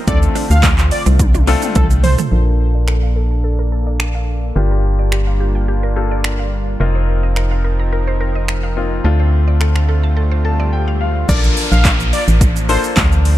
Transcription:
Already playing: C4
0.07 D2 D3 A3 C4 D4 F4 A4 D5, kick, closed hi-hat, shaker
0.23 shaker
0.35 D4, open hi-hat, shaker
0.50 D2 F5, muted clean electric guitar stroke, shaker
0.63 A3, kick, snare, clap, closed hi-hat, shaker
0.78 muted clean electric guitar stroke, clap, shaker
0.91 D5, open hi-hat, shaker
1.06 C2 C4, shaker
1.19 muted clean electric guitar stroke, kick, closed hi-hat, high tom, shaker
1.34 D4, high tom, shaker
1.47 A3 C4 D4 F4 A4, open hi-hat, shaker
1.62 mid tom, shaker
1.75 C2 C4 A4, kick, closed hi-hat, mid tom, shaker
1.90 muted clean electric guitar stroke, shaker
2.03 C5, floor tom, open hi-hat, shaker
2.18 A3, floor tom, shaker
2.31 A#1 A#3 D4 F4 A4
2.47 A#4
2.75 D5
2.88 A4, finger snap
3.03 F5
3.16 A4
3.31 A5
3.44 A4
3.59 A#4
3.72 A4
3.87 D5
4.00 finger snap
4.15 F5
4.55 G1 G3 A#3 D4 F4 G4
4.71 A#4
4.99 D5
5.12 G4, finger snap
5.27 F5
5.40 G4
5.55 G5
5.68 G4
5.83 A#4
5.96 A#3 D4 F4 G4 A4
6.11 D5
6.24 finger snap
6.39 F5
6.80 F1 F3 A#3 C4 D#4 F4 A#4, swell
6.95 C5
7.23 D#5
7.36 A#4, finger snap
7.51 F5
7.64 A#4
7.79 A#5
7.92 A#4
8.07 C5
8.21 A#4
8.35 D#5
8.48 finger snap
8.63 F5
8.76 A#3 C4 D#4 F4
9.04 D2 D3 A3 C4 D4 F4 A4
9.19 C5
9.48 D5
9.61 A4, finger snap
9.76 F5, finger snap
9.89 A4
10.03 A5
10.17 A4
10.31 C5
10.45 A4 A5
10.60 D5
10.73 G5
10.88 F5
11.01 F5
11.28 A#1 A#3 D4 F4 A4 A#4 D5, kick, closed hi-hat, crash, downlifter, shaker
11.44 shaker
11.57 open hi-hat, shaker
11.72 A#1 F5, shaker
11.84 kick, snare, clap, closed hi-hat, shaker
12.00 shaker
12.13 D5, open hi-hat, shaker
12.28 A1, shaker
12.41 kick, closed hi-hat, shaker
12.56 shaker
12.69 A#3 D4 F4 A4 C5, open hi-hat, shaker
12.84 shaker
12.96 D2, kick, snare, clap, closed hi-hat, shaker
13.12 shaker
13.25 open hi-hat, shaker

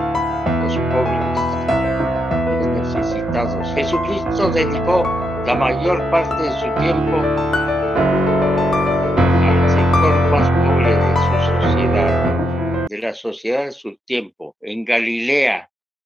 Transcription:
Already playing: D2 A2 B4 A5
0.00 F5
0.15 B5
0.31 F5
0.46 E2 E5
0.61 B4
0.76 B2
0.91 E5
1.06 G#5
1.21 E5
1.37 B5
1.53 E5
1.68 C2 E5
1.84 C5
2.00 C3
2.16 E5
2.31 E2 E5
2.47 B4
2.63 B2
2.78 E5
2.95 A1 E5
3.11 C5
3.28 E2
3.45 E5
3.60 A5
3.77 E5
3.93 C6
4.10 E5
4.26 A1
4.43 E2
4.59 A4
4.75 E5
4.90 A5
5.05 C#6
5.22 E5
5.37 A4
5.52 C#2
5.69 C#3
5.85 A4
6.00 E5
6.15 A5
6.31 E6
6.47 E5
6.62 A4
6.76 D2
6.93 A2
7.07 A4
7.23 D5
7.37 A5
7.53 F#6
7.68 D5
7.82 A4
7.96 F#1 F#2
8.12 F#3
8.27 A4
8.42 D5
8.58 A5
8.73 D6
8.87 D5
9.03 A4
9.17 F1 F2
9.33 F3
9.48 A4
9.63 D5
9.78 A5
9.93 D6
10.10 D5
10.24 A4
10.38 F1 F2
10.54 F3
10.70 A4
10.85 D5
11.01 A5
11.16 B5
11.33 D5
11.47 A4
11.62 E1 E2
11.78 B2
11.93 G#4
12.08 E5
12.24 F2
12.39 C3
12.57 E4
12.74 C5

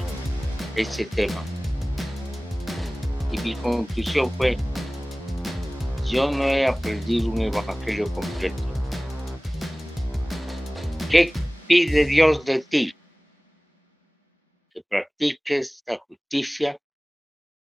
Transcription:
0.00 kick, cabasa
0.08 C2, closed hi-hat, cabasa
0.17 closed hi-hat
0.26 C#2, kick, closed hi-hat
0.43 kick, closed hi-hat
0.52 closed hi-hat
0.60 snare, closed hi-hat
0.77 snare, closed hi-hat
0.86 snare, closed hi-hat
0.91 snare, closed hi-hat
0.95 closed hi-hat
1.12 kick, snare, closed hi-hat, open hi-hat
1.21 D#2, closed hi-hat
1.29 snare, closed hi-hat
1.39 snare
1.47 F2, closed hi-hat
1.56 closed hi-hat
1.64 C#2, kick, closed hi-hat
1.81 kick, closed hi-hat
1.99 snare, closed hi-hat
2.07 snare
2.16 closed hi-hat
2.25 closed hi-hat
2.34 closed hi-hat
2.43 F2
2.51 kick, closed hi-hat
2.60 closed hi-hat
2.68 snare, closed hi-hat
2.73 snare, closed hi-hat
2.77 kick, snare, closed hi-hat
2.81 snare, closed hi-hat
2.86 C#2, closed hi-hat
2.95 closed hi-hat
3.03 C#2, kick, closed hi-hat
3.20 kick, closed hi-hat
3.29 closed hi-hat
3.37 snare, closed hi-hat
3.54 snare, closed hi-hat
3.64 closed hi-hat
3.72 closed hi-hat
3.90 kick, snare, closed hi-hat, open hi-hat
3.99 D#2, closed hi-hat
4.07 snare, closed hi-hat
4.16 snare
4.24 F2, closed hi-hat
4.34 closed hi-hat
4.41 C#2, kick, closed hi-hat
4.58 kick, closed hi-hat
4.76 snare, closed hi-hat
4.85 snare
4.94 closed hi-hat
5.03 closed hi-hat
5.11 closed hi-hat
5.20 F2
5.28 kick, closed hi-hat
5.38 closed hi-hat
5.46 snare, closed hi-hat
5.55 kick, snare
5.63 C#2, closed hi-hat
5.72 closed hi-hat
5.80 C2, kick, closed hi-hat
5.97 kick, closed hi-hat
6.08 closed hi-hat
6.15 snare, closed hi-hat
6.32 snare, closed hi-hat
6.41 snare, closed hi-hat
6.45 snare, closed hi-hat
6.50 closed hi-hat
6.67 kick, snare, closed hi-hat, open hi-hat
6.76 D#2, closed hi-hat
6.84 snare, closed hi-hat
6.94 snare
7.02 D#2, closed hi-hat
7.11 closed hi-hat
7.19 C2, kick, closed hi-hat
7.36 kick, closed hi-hat
7.54 snare, closed hi-hat
7.63 snare
7.71 closed hi-hat
7.80 closed hi-hat
7.88 closed hi-hat
7.98 F2
8.06 kick, closed hi-hat
8.15 closed hi-hat
8.23 snare, closed hi-hat
8.28 snare, closed hi-hat
8.32 kick, snare, closed hi-hat
8.36 snare, closed hi-hat
8.40 C2, closed hi-hat
8.50 closed hi-hat
8.58 C2, kick, closed hi-hat
8.75 kick, closed hi-hat
8.84 closed hi-hat
8.92 snare, closed hi-hat
9.10 closed hi-hat
9.19 closed hi-hat
9.27 closed hi-hat
9.45 kick, snare, closed hi-hat, open hi-hat
9.54 D#2, closed hi-hat
9.62 snare, closed hi-hat
9.71 snare
9.79 D#2, closed hi-hat
9.89 closed hi-hat
9.97 C2, kick, closed hi-hat
10.14 kick, closed hi-hat
10.31 snare, closed hi-hat
10.41 snare
10.48 snare, closed hi-hat
10.58 closed hi-hat
10.66 closed hi-hat
10.75 F2, snare, closed hi-hat
10.83 D#2, kick, snare, closed hi-hat
10.92 closed hi-hat
11.01 snare, closed hi-hat
11.09 kick, snare
11.18 closed hi-hat
11.27 closed hi-hat
11.35 C#2, kick, snare
11.87 C#2, kick, crash

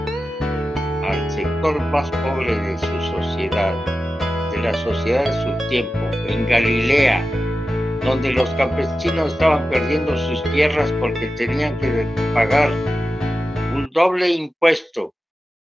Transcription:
Already playing: D2 D3 A3 D4 E4 F#4
0.07 B4
0.40 D2 A3 D4 E4 F#4
0.60 A4
0.75 D2 A3 D4 E4 F#4 A4
1.08 D2 A3 D4 E4 F#4
1.13 G#4
1.44 E2 E3 G#3 B3 E4 G#4
1.79 E2 G#3 B3 E4 B4
2.12 E2 G#3 B3 E4 G#4
2.47 E2 G#3 B3 E4 G#4
2.82 E2 E3 G#3 B3 E4 G#4
3.17 E2 G#3 B3 E4 F#4
3.51 E2 G#3 B3 E4 F#4 B4
3.85 E2 G#3 B3 E4 B4 C#5
4.20 E2 G#3 B3 E4 G#4 B4
4.55 E2 G#3 B3 E4 G#4
4.74 D5
4.90 E2 G#3 B3 E4 G#4
5.25 A1 A2 A3 C#4 E4 A4 E5
5.60 C#5
5.94 A1 A3 C#4 E4 A4
6.13 B4
6.28 A1 A3 C#4 E4 A4
6.63 A1 A3 C#4 E4 A4
6.98 A1 A3 C#4 E4 A4
7.32 A1 A3 C#4 E4 B4
7.67 A1 A3 C#4 E4 A4
8.01 A1 A3 C#4 E4 A4
8.37 E2 E3 G#3 B3 E4 G#4 E5
8.71 E2 G#3 B3 E4 G#4
9.05 E2 G#3 B3 E4 G#4 C#5
9.39 E2 G#3 B3 E4 F#4
9.74 E2 G#3 B3 E4 G#4 B4
10.08 E2 G#3 B3 E4 B4
10.44 E2 G#3 B3 E4 G#4 A4
10.78 A1 A2 A3 C#4 E4 A4
11.16 A4
11.47 A1 A3 C#4 E4 A4
11.82 A1 A3 C#4 E4 A4
12.17 A1 A3 C#4 E4 A4
12.50 A1 A3 C#4 E4 A4
12.86 A1 A3 C#4 E4 F#4
13.20 A1 A3 C#4 E4 F#4
13.55 A1 A3 C#4 E4 A4

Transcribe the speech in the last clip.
al sector más pobre de su sociedad, de la sociedad de su tiempo, en Galilea, donde los campesinos estaban perdiendo sus tierras porque tenían que pagar un doble impuesto,